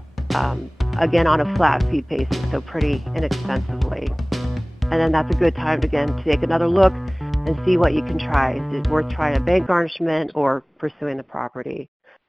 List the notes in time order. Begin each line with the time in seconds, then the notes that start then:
0.18 floor tom
0.30 B2, snare
0.42 floor tom
0.80 B2, kick, floor tom
0.93 mid tom
1.06 B2
1.18 floor tom
1.31 B2
1.45 G3
1.56 floor tom, mid tom
1.68 B2
1.80 kick, floor tom, mid tom
2.19 floor tom
2.31 B2, snare
2.44 floor tom
2.81 B2, kick, floor tom
2.93 floor tom, mid tom
3.06 B2
3.18 floor tom
3.31 B2, snare
3.45 G3
3.56 floor tom, mid tom
3.69 B2
3.82 kick, floor tom
4.06 kick, floor tom
4.19 floor tom
4.32 B2, snare
4.44 floor tom
4.57 mid tom
4.82 B2, kick, floor tom
5.07 floor tom
5.20 B2
5.32 kick
5.45 floor tom
5.57 B2
5.82 kick, floor tom
5.95 B2
6.08 floor tom
6.33 B2, kick, floor tom
6.70 F#2
6.83 B2, kick, floor tom
7.08 floor tom
7.21 D3
7.34 kick
7.47 floor tom
7.58 B2
7.84 kick, floor tom
7.96 B2
8.09 floor tom
8.21 B2
8.34 kick, floor tom
8.59 D3
8.85 B2, kick, floor tom
9.10 floor tom
9.21 B2
9.35 kick
9.48 floor tom
9.59 B2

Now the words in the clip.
um, again on a flat fee basis, so pretty inexpensively. And then that's a good time to again take another look and see what you can try. Is it worth trying a bank garnishment or pursuing the property?